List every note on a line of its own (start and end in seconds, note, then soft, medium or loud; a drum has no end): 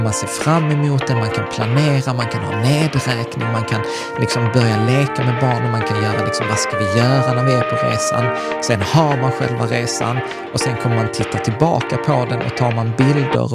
0.00 0.47 C4 medium
0.00 0.47 D4 medium
0.00 0.47 F4 medium
0.00 0.47 A#4 medium
0.11 0.25 D4 medium
0.11 0.25 F4 medium
0.11 0.25 C5 medium
0.11 closed hi-hat medium
0.26 0.49 A#2 medium
0.26 0.40 D4 medium
0.26 0.40 F4 medium
0.26 0.40 C5 medium
0.26 closed hi-hat soft
0.41 muted clean electric guitar stroke soft
0.41 snare loud
0.56 0.70 D4 medium
0.56 0.71 F4 medium
0.56 0.72 C5 medium
0.56 closed hi-hat soft
0.71 0.94 F2 medium
0.71 0.85 D4 medium
0.71 0.85 F4 medium
0.71 0.85 C5 medium
0.71 kick medium
0.71 closed hi-hat medium
0.86 muted clean electric guitar stroke soft
0.86 closed hi-hat medium
1.01 1.24 A#1 medium
1.01 1.22 C4 medium
1.01 1.22 D4 medium
1.01 1.22 F4 medium
1.01 1.23 A#4 medium
1.01 muted clean electric guitar stroke soft
1.01 kick medium
1.01 closed hi-hat medium
1.16 1.30 D4 medium
1.16 1.31 F4 medium
1.16 1.31 C5 medium
1.16 closed hi-hat soft
1.30 1.94 C4 medium
1.30 1.94 D4 medium
1.30 1.45 D4 medium
1.30 1.94 F4 medium
1.30 1.45 F4 medium
1.30 1.94 A#4 medium
1.30 1.45 C5 medium
1.30 closed hi-hat medium
1.46 muted clean electric guitar stroke soft
1.46 closed hi-hat medium
1.61 muted clean electric guitar stroke soft
1.61 snare medium
1.76 1.90 D4 medium
1.76 1.91 F4 medium
1.76 1.91 C5 medium
1.76 closed hi-hat soft
1.91 2.14 A1 medium
1.91 muted clean electric guitar stroke soft
1.91 closed hi-hat medium
2.06 muted clean electric guitar stroke soft
2.06 closed hi-hat soft
2.21 2.44 A#1 medium
2.21 3.05 C4 medium
2.21 2.39 D4 medium
2.21 3.05 D4 medium
2.21 2.39 F4 medium
2.21 3.05 F4 medium
2.21 3.05 A#4 medium
2.21 2.39 C5 medium
2.21 kick loud
2.21 closed hi-hat medium
2.37 closed hi-hat soft
2.51 2.65 D4 medium
2.51 2.65 F4 medium
2.51 2.64 C5 medium
2.51 closed hi-hat medium
2.66 2.89 A#2 medium
2.66 2.80 D4 soft
2.66 2.80 F4 medium
2.66 2.80 C5 medium
2.66 closed hi-hat soft
2.81 muted clean electric guitar stroke soft
2.81 snare loud
2.96 3.10 D4 medium
2.96 3.11 F4 medium
2.96 3.11 C5 medium
2.96 closed hi-hat soft
3.11 3.34 A#1 loud
3.11 3.25 D4 medium
3.11 3.25 F4 medium
3.11 3.25 C5 medium
3.11 kick medium
3.11 closed hi-hat medium
3.26 muted clean electric guitar stroke soft
3.26 closed hi-hat medium
3.41 3.64 C2 medium
3.41 3.62 C4 medium
3.41 3.62 D4 medium
3.41 3.62 F4 medium
3.41 3.62 A#4 medium
3.41 muted clean electric guitar stroke soft
3.41 kick medium
3.41 closed hi-hat medium
3.56 3.69 D4 medium
3.56 3.70 F4 medium
3.56 3.71 C5 medium
3.56 closed hi-hat soft
3.70 4.34 C4 medium
3.70 3.85 D4 medium
3.70 4.34 D4 medium
3.70 4.34 F4 medium
3.70 3.85 F4 medium
3.70 4.34 A#4 medium
3.70 4.63 A#4 medium
3.70 3.85 C5 medium
3.70 kick medium
3.70 closed hi-hat medium
3.86 muted clean electric guitar stroke soft
3.86 closed hi-hat medium
4.00 muted clean electric guitar stroke soft
4.00 high tom soft
4.15 muted clean electric guitar stroke soft
4.15 mid tom medium
4.30 4.54 F1 medium
4.30 4.46 D4 medium
4.30 4.45 F4 medium
4.30 4.44 C5 medium
4.30 mid tom medium
4.45 4.60 D4 soft
4.45 4.60 F4 soft
4.45 4.60 C5 medium
4.45 floor tom medium
4.60 4.84 D#1 medium
4.60 4.78 A#3 medium
4.60 5.45 A#3 medium
4.60 5.45 D#4 medium
4.60 4.79 D#4 medium
4.60 5.45 G4 medium
4.60 5.08 G4 medium
4.60 4.79 G4 medium
4.60 kick loud
4.60 splash medium
4.76 closed hi-hat soft
4.90 5.05 A#3 soft
4.90 5.05 D#4 medium
4.90 5.04 G4 medium
4.90 closed hi-hat medium
5.05 5.29 D#2 medium
5.05 5.19 A#3 soft
5.05 5.20 D#4 medium
5.05 5.20 G4 medium
5.05 5.84 A4 medium
5.05 closed hi-hat soft
5.21 muted clean electric guitar stroke soft
5.21 snare loud
5.36 5.49 A#3 medium
5.36 5.50 D#4 medium
5.36 5.51 G4 medium
5.36 closed hi-hat soft
5.51 5.74 F1 medium
5.51 5.65 A#3 medium
5.51 5.65 D#4 medium
5.51 5.65 G4 medium
5.51 kick medium
5.51 closed hi-hat medium
5.66 muted clean electric guitar stroke soft
5.66 closed hi-hat medium
5.81 6.04 G1 medium
5.81 6.02 A#3 medium
5.81 6.02 D#4 medium
5.81 6.02 G4 medium
5.81 6.14 G4 medium
5.81 6.03 A#4 medium
5.81 muted clean electric guitar stroke soft
5.81 kick medium
5.81 closed hi-hat medium
5.96 6.10 A#3 medium
5.96 6.11 D#4 medium
5.96 6.11 G4 medium
5.96 closed hi-hat soft
6.11 6.25 A#3 medium
6.11 6.74 A#3 medium
6.11 6.74 D#4 medium
6.11 6.25 D#4 medium
6.11 6.74 G4 medium
6.11 6.25 G4 medium
6.11 6.74 A4 medium
6.11 6.43 D5 medium
6.11 closed hi-hat medium
6.26 muted clean electric guitar stroke soft
6.26 closed hi-hat medium
6.41 6.71 C5 medium
6.41 muted clean electric guitar stroke soft
6.41 snare medium
6.56 6.70 A#3 medium
6.56 6.70 D#4 medium
6.56 6.71 G4 medium
6.56 closed hi-hat medium
6.71 6.94 F1 medium
6.71 7.04 D5 loud
6.71 muted clean electric guitar stroke soft
6.71 closed hi-hat medium
6.86 muted clean electric guitar stroke soft
6.86 closed hi-hat soft
7.01 7.24 D#1 medium
7.01 7.19 A#3 medium
7.01 7.85 A#3 medium
7.01 7.85 D#4 medium
7.01 7.19 D#4 medium
7.01 7.85 G4 medium
7.01 7.19 G4 medium
7.01 7.85 A#4 medium
7.01 7.31 D#5 loud
7.01 kick loud
7.01 closed hi-hat medium
7.16 closed hi-hat soft
7.31 7.45 A#3 medium
7.31 7.45 D#4 medium
7.31 7.44 G4 medium
7.31 9.07 D#5 loud
7.31 closed hi-hat medium
7.46 7.69 D#2 loud
7.46 7.60 A#3 soft
7.46 7.60 D#4 medium
7.46 7.60 G4 medium
7.46 closed hi-hat soft
7.61 muted clean electric guitar stroke soft
7.61 snare medium
7.76 7.90 A#3 medium
7.76 7.91 D#4 medium
7.76 7.91 G4 medium
7.76 closed hi-hat soft
7.91 8.14 F1 loud
7.91 8.05 A#3 medium
7.91 8.05 D#4 medium
7.91 8.05 G4 medium
7.91 kick medium
7.91 closed hi-hat medium
8.06 muted clean electric guitar stroke soft
8.06 closed hi-hat medium
8.21 8.44 G1 loud
8.21 8.42 A#3 medium
8.21 8.42 D#4 medium
8.21 8.42 G4 medium
8.21 8.42 A#4 medium
8.21 muted clean electric guitar stroke soft
8.21 closed hi-hat medium
8.36 8.50 A#3 medium
8.36 8.51 D#4 medium
8.36 8.52 G4 medium
8.36 closed hi-hat medium
8.51 9.11 A#3 medium
8.51 8.65 A#3 medium
8.51 9.11 D#4 medium
8.51 8.65 D#4 medium
8.51 9.10 G4 medium
8.51 8.65 G4 medium
8.51 9.11 A#4 medium
8.51 kick medium
8.51 closed hi-hat medium
8.66 muted clean electric guitar stroke soft
8.66 closed hi-hat medium
8.81 muted clean electric guitar stroke soft
8.81 snare loud
8.96 muted clean electric guitar stroke soft
8.96 closed hi-hat medium
9.10 9.56 G1 medium
9.10 9.26 A#3 medium
9.10 10.07 D4 medium
9.10 10.07 F4 medium
9.10 9.25 F4 medium
9.10 10.07 G4 medium
9.10 9.25 G4 medium
9.10 10.08 A#4 medium
9.10 kick loud
9.10 closed hi-hat medium
9.26 9.40 A#3 soft
9.26 9.40 F4 medium
9.26 9.40 G4 medium
9.26 closed hi-hat soft
9.41 9.59 A#3 medium
9.41 9.59 F4 medium
9.41 9.59 G4 medium
9.41 closed hi-hat medium
9.57 closed hi-hat soft
9.71 9.85 A#3 medium
9.71 9.85 F4 medium
9.71 9.85 G4 medium
9.71 closed hi-hat medium
9.86 10.09 G2 medium
9.86 10.00 A#3 medium
9.86 10.00 F4 medium
9.86 10.00 G4 medium
9.86 closed hi-hat soft
10.01 snare loud
10.16 10.30 A#3 medium
10.16 10.31 F4 medium
10.16 10.31 G4 medium
10.16 closed hi-hat soft
10.31 10.54 F2 medium
10.31 10.45 A#3 medium
10.31 10.45 F4 medium
10.31 10.45 G4 medium
10.31 kick medium
10.31 closed hi-hat medium
10.46 muted clean electric guitar stroke soft
10.46 closed hi-hat medium
10.60 10.84 G1 loud
10.60 10.82 D4 medium
10.60 10.82 F4 medium
10.60 10.82 G4 medium
10.60 10.82 A#4 medium
10.60 muted clean electric guitar stroke soft
10.60 kick medium
10.60 closed hi-hat medium
10.76 10.89 A#3 medium
10.76 10.90 F4 medium
10.76 10.91 G4 medium
10.76 closed hi-hat soft
10.90 11.05 A#3 medium
10.90 11.54 D4 medium
10.90 11.54 F4 medium
10.90 11.05 F4 medium
10.90 11.54 G4 medium
10.90 11.05 G4 medium
10.90 11.54 A#4 medium
10.90 closed hi-hat medium
11.06 muted clean electric guitar stroke soft
11.06 closed hi-hat medium
11.21 muted clean electric guitar stroke soft
11.21 snare medium
11.36 11.50 A#3 medium
11.36 11.50 F4 medium
11.36 11.51 G4 medium
11.36 closed hi-hat medium
11.51 11.74 F1 medium
11.51 muted clean electric guitar stroke soft
11.51 closed hi-hat medium
11.66 muted clean electric guitar stroke soft
11.66 closed hi-hat medium
11.80 12.04 G1 medium
11.80 11.99 A#3 medium
11.80 12.64 D4 medium
11.80 12.65 F4 medium
11.80 11.99 F4 medium
11.80 12.65 G4 medium
11.80 12.00 G4 medium
11.80 12.65 A#4 medium
11.80 kick loud
11.80 closed hi-hat medium
11.96 closed hi-hat soft
12.11 12.25 A#3 medium
12.11 12.25 F4 medium
12.11 12.25 G4 medium
12.11 closed hi-hat medium
12.26 12.49 G2 medium
12.26 12.40 A#3 medium
12.26 12.40 F4 medium
12.26 12.40 G4 medium
12.26 closed hi-hat soft
12.41 muted clean electric guitar stroke soft
12.41 snare loud
12.56 12.69 A#3 medium
12.56 12.70 F4 medium
12.56 12.71 G4 medium
12.56 closed hi-hat soft
12.71 12.94 G1 loud
12.71 12.85 A#3 medium
12.71 12.85 F4 medium
12.71 12.84 G4 medium
12.71 kick medium
12.71 closed hi-hat medium
12.86 muted clean electric guitar stroke soft
12.86 closed hi-hat medium
13.00 13.24 A#1 loud
13.00 13.22 D4 medium
13.00 13.22 F4 medium
13.00 13.22 G4 medium
13.00 13.22 A#4 medium
13.00 muted clean electric guitar stroke soft
13.00 kick medium
13.00 snare medium
13.15 13.29 A#3 medium
13.15 13.30 F4 medium
13.15 13.31 G4 medium
13.15 snare soft
13.31 13.35 A#3 medium
13.31 13.35 D4 medium
13.31 13.35 F4 medium
13.31 13.35 G4 medium
13.31 13.35 A#4 medium
13.31 snare medium